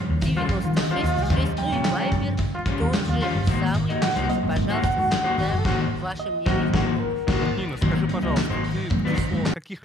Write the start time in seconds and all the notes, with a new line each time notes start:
Already playing: C3 C#3 F3 G3
0.09 D#2, muted clean electric guitar stroke
0.21 D#3, muted clean electric guitar stroke, kick, closed hi-hat
0.36 G3 C#4 F4 C5
0.49 C#3 F3 G3 C4, muted picked electric bass stroke, muted clean electric guitar stroke, kick, closed hi-hat
0.64 D#3 F4, muted clean electric guitar stroke
0.76 D#5, muted clean electric guitar stroke, snare, clap, closed hi-hat, tambourine
0.91 G3 C#4 F4 C5
1.03 D#2 F4 D#5, muted clean electric guitar stroke, open hi-hat
1.18 C#2, muted clean electric guitar stroke
1.30 D#2 G3 C#4 F4 C5, kick, closed hi-hat
1.46 muted clean electric guitar stroke
1.57 C#3 F3 G3 C4 G5, muted clean electric guitar stroke, closed hi-hat
1.72 A#2 G3 C#4 F4 C#5, closed hi-hat
1.84 muted clean electric guitar stroke, snare, clap, closed hi-hat, tambourine
2.00 G3 C#4 F4 C#5
2.12 G2, muted clean electric guitar stroke, kick, closed hi-hat
2.27 muted clean electric guitar stroke
2.37 muted clean electric guitar stroke, kick, closed hi-hat
2.55 F4, muted clean electric guitar stroke
2.66 G3 C#4 F4 C5, muted picked electric bass stroke, kick, closed hi-hat
2.81 D#2 F4, muted clean electric guitar stroke
2.93 C#3 F3 G3 C4, muted picked electric bass stroke, muted clean electric guitar stroke, snare, clap, closed hi-hat, tambourine
3.08 D#2 F4, muted clean electric guitar stroke
3.21 G3 C#4 F4 C5, open hi-hat
3.35 G1, muted clean electric guitar stroke
3.47 G#1 A#3 D#4 F#4 C5, kick, closed hi-hat
3.62 muted clean electric guitar stroke
3.74 G#1, muted clean electric guitar stroke, closed hi-hat
3.89 A#3 D#4 F#4 D#5, closed hi-hat
4.02 F#5, muted clean electric guitar stroke, snare, clap, closed hi-hat, tambourine
4.16 C2 A#3 D#4 F#4 C5, closed hi-hat
4.29 F#3 A#3 C4 D#5, muted clean electric guitar stroke, closed hi-hat
4.43 G#1, muted clean electric guitar stroke
4.56 G#2, muted clean electric guitar stroke, kick, closed hi-hat
4.70 A#3 D#4 F#4 C5
4.82 F#5, muted clean electric guitar stroke, muted picked electric bass stroke, kick, closed hi-hat
4.97 G#2 F#4, muted clean electric guitar stroke
5.10 muted clean electric guitar stroke, snare, clap, closed hi-hat, tambourine
5.24 A#3 D#4 F#4 C5
5.37 G#1 F#4, muted clean electric guitar stroke, open hi-hat
5.52 F#1, muted clean electric guitar stroke
5.65 G#1 A#3 D#4 F#4 C5, kick, snare, crash
6.20 D#5
6.46 G#1 F#3 A#3 C4 D#4 F#4 C5 D#5, kick, snare
6.73 G#1 A#3 D#4 F#4 C5, kick, snare
7.00 A#4
7.27 G#1 A#3 D#4 F#4 C5, kick, snare, crash
7.81 G#1 D#3 F#3 A#3 C4 D#4 F#4 C5 D#5 F#5 A#5, kick, closed hi-hat
7.95 muted clean electric guitar stroke
8.08 D#3 F#3 A#3 C4, muted clean electric guitar stroke, closed hi-hat
8.23 C2 A#3 D#4 F#4 D#5
8.36 muted picked electric bass stroke, snare, clap, closed hi-hat, tambourine
8.50 G#1 A#3 D#4 F#4 C5
8.63 A#3 C4, muted clean electric guitar stroke, open hi-hat
8.78 muted clean electric guitar stroke
8.90 G#2 D#3 F#3 A#3 C4, muted clean electric guitar stroke, kick, closed hi-hat
9.05 A#3 D#4 F#4 C5
9.18 muted clean electric guitar stroke, muted picked electric bass stroke, kick, open hi-hat
9.32 G#2 D#3 F#3 A#3 C4, muted clean electric guitar stroke
9.45 muted clean electric guitar stroke, snare, clap, closed hi-hat, tambourine